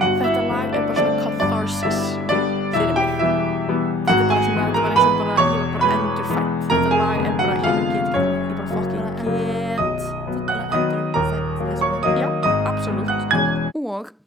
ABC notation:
X:1
M:3/4
L:1/8
Q:1/4=133
K:Em
V:1 name="Grand piano"
[Ff] [Ee]2 [Dd] [Dd]2 | [Dd]2 [Ee]2 [Dd]2 | [Ee] [Gg] [Ee]3 z | [K:B] [Ff] [Gg]2 [Aa] [Bb]2 |
[cc']2 [Bb]3 z | [Aa] [_A_a]2 [Ff] [=F=f]2 | [Cc]4- [Cc] z | [dd']3 [ff'] [dd']2 |
[Aa]3 [cc'] [dd']2 | [dd']3 [ff'] [gg']2 |]
V:2 name="Grand piano" clef=bass
[G,,,G,,]2 [D,A,C]2 [D,A,C]2 | [G,,,G,,]2 [D,G,B,]2 [D,G,B,]2 | [E,,,E,,]2 [E,G,B,]2 [E,G,B,]2 | [K:B] [G,,,G,,]2 [E,G,B,]2 [E,G,B,]2 |
[E,,,E,,]2 [E,G,B,]2 [E,G,B,]2 | [=F,,,=F,,]2 [=D,_A,_C]2 [D,A,C]2 | [F,,,F,,]2 [C,F,A,]2 [C,F,A,]2 | [B,,,,B,,,]2 [F,B,]2 [D,F,B,]2 |
[D,,,D,,]2 [F,A,]2 [D,F,A,]2 | [G,,,G,,]2 [G,B,]2 [E,,,E,,E,G,C]2 |]